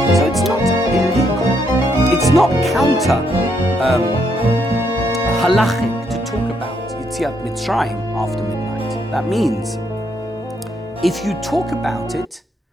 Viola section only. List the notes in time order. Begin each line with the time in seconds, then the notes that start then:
0.07 A#3
0.20 C#4
0.34 A#3
0.47 C#4
0.61 A#3
0.73 C#4
0.87 A#3
1.00 C#4
1.14 C4
1.28 D#4
1.41 C4
1.55 D#4
1.68 C4
1.82 D#4
1.94 C4
2.08 D#4
2.22 F4
2.36 D#4
2.49 F4
2.63 D#4
2.77 F4
2.91 D#4
3.05 F4
3.17 D#4
3.31 A#3
3.45 C#4
3.58 A#3
3.73 C#4
3.86 F4
4.00 D#4
4.15 F4
4.28 D#4
4.41 A#3
4.56 C#4
4.69 A#3
4.83 C#4
4.96 A#3
5.10 C#4
5.24 A#3
5.38 C#4
5.53 A#3
5.66 C#4
5.81 A#3
5.94 C#4
6.07 A#3
6.22 C#4
6.36 A#3
6.50 C#4
6.63 F4
10.98 F4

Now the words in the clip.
So it's not illegal. It's not counter um, halachic to talk about Yitziat Mitzrayim after midnight. That means if you talk about it,